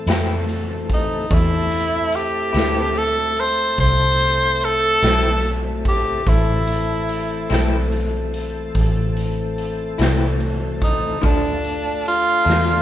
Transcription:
Already playing: tonewheel organ E3 A3 C4 A4
0.06 fingered electric bass F2, clean electric guitar A2 E3 C4 E4, snare, closed hi-hat
0.49 closed hi-hat
0.90 tenor saxophone D#4, kick, closed hi-hat
1.30 fingered electric bass E2, tonewheel organ A3 C4 E4 A4, tenor saxophone E4, kick, closed hi-hat
1.71 closed hi-hat
2.12 tenor saxophone G4, closed hi-hat
2.52 fingered electric bass D2, clean electric guitar A2 E3 C4 E4, closed hi-hat
2.57 snare
2.95 tenor saxophone A4, closed hi-hat
3.37 tenor saxophone C5, closed hi-hat
3.78 fingered electric bass C2, tenor saxophone C5, kick, closed hi-hat
4.20 closed hi-hat
4.61 tenor saxophone A4, closed hi-hat
5.01 fingered electric bass B1, clean electric guitar A2 E3 C4 E4, snare, closed hi-hat
5.43 closed hi-hat
5.85 tenor saxophone G4, kick, closed hi-hat
6.26 fingered electric bass A1, tonewheel organ E3 A3 C4 A4, tenor saxophone E4, kick, closed hi-hat
6.67 closed hi-hat
7.09 closed hi-hat
7.50 fingered electric bass B1, clean electric guitar A2 E3 C4 E4, snare, closed hi-hat
7.92 closed hi-hat
8.34 closed hi-hat
8.75 fingered electric bass A1, kick, closed hi-hat
9.17 closed hi-hat
9.58 closed hi-hat
9.98 fingered electric bass C2, clean electric guitar A2 E3 C4 E4, snare, closed hi-hat
10.40 closed hi-hat
10.82 tenor saxophone D#4, kick, closed hi-hat
11.21 fingered electric bass D2, clean electric guitar D3 F3 A3 D4, tonewheel organ A3 D4 F4 A4, tenor saxophone D4, kick, closed hi-hat
11.65 closed hi-hat
12.06 tenor saxophone F4, closed hi-hat
12.45 fingered electric bass E2, clean electric guitar D3 F3 A3 D4, closed hi-hat
12.50 snare

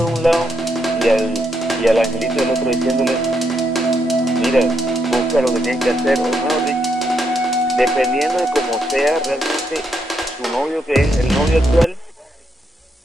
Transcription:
0.00 analog synth pad B3 E4 E5
0.07 snare, closed hi-hat
0.16 closed hi-hat
0.24 closed hi-hat
0.33 snare, closed hi-hat
0.41 snare
0.50 closed hi-hat
0.58 snare
0.67 closed hi-hat
0.76 snare
0.84 snare, closed hi-hat
1.01 snare, closed hi-hat
1.10 snare
1.19 closed hi-hat
1.36 closed hi-hat
1.44 closed hi-hat
1.53 snare, closed hi-hat
1.61 snare, closed hi-hat
1.70 snare, closed hi-hat
1.87 closed hi-hat
1.96 snare
2.04 closed hi-hat
2.13 closed hi-hat
2.21 closed hi-hat
2.30 snare
2.39 snare, closed hi-hat
2.56 closed hi-hat
2.73 closed hi-hat
2.81 snare, closed hi-hat
2.90 closed hi-hat
2.99 closed hi-hat
3.07 snare, closed hi-hat
3.16 snare
3.24 closed hi-hat
3.33 snare
3.41 closed hi-hat
3.50 snare
3.59 closed hi-hat
3.76 snare, closed hi-hat
3.84 snare
3.93 closed hi-hat
4.10 closed hi-hat
4.19 closed hi-hat
4.27 snare, closed hi-hat
4.36 snare, closed hi-hat
4.44 snare, closed hi-hat
4.61 closed hi-hat
4.70 snare
4.79 closed hi-hat
4.87 snare
4.96 closed hi-hat
5.04 snare
5.13 snare, closed hi-hat
5.30 closed hi-hat
5.47 analog synth pad F#5, closed hi-hat
5.56 snare, closed hi-hat
5.64 closed hi-hat
5.73 closed hi-hat
5.81 snare, closed hi-hat
5.90 snare
5.99 closed hi-hat
6.07 snare
6.16 closed hi-hat
6.24 snare
6.33 snare, closed hi-hat
6.50 snare, closed hi-hat
6.59 snare
6.67 closed hi-hat
6.84 closed hi-hat
6.93 closed hi-hat
7.01 snare, closed hi-hat
7.10 snare, closed hi-hat
7.19 snare, closed hi-hat
7.36 closed hi-hat
7.44 snare
7.53 closed hi-hat
7.61 closed hi-hat
7.70 closed hi-hat
7.79 snare
7.87 snare, closed hi-hat
8.04 closed hi-hat
8.21 closed hi-hat
8.30 snare, closed hi-hat
8.39 closed hi-hat
8.47 closed hi-hat
8.56 snare, closed hi-hat
8.64 snare
8.73 closed hi-hat
8.81 snare
8.90 closed hi-hat
8.99 snare
9.07 closed hi-hat
9.16 snare
9.24 closed hi-hat
9.41 snare, closed hi-hat
9.46 snare, closed hi-hat
9.50 snare, closed hi-hat
9.54 snare, closed hi-hat
9.59 closed hi-hat
9.67 closed hi-hat
9.76 snare, closed hi-hat
9.84 snare, closed hi-hat
9.93 snare, closed hi-hat
10.10 snare, closed hi-hat
10.19 snare, closed hi-hat
10.27 closed hi-hat
10.44 snare, closed hi-hat
10.53 snare
10.96 detuned saw bass E1, analog synth pad B3 E4 E5, kick, closed hi-hat, crash
11.04 snare, closed hi-hat
11.13 closed hi-hat, shaker
11.21 closed hi-hat
11.30 snare, closed hi-hat, shaker
11.39 snare
11.47 detuned saw bass B1, closed hi-hat, shaker
11.56 snare
11.64 closed hi-hat
11.73 snare

